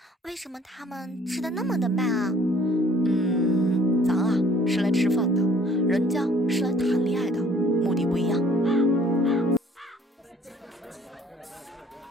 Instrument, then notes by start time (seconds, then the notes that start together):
analog synth pad
0.68 F#3
0.73 B3
0.97 G#4
1.10 D#4
2.00 A#4
7.00 F3
7.07 A#3
7.31 C#4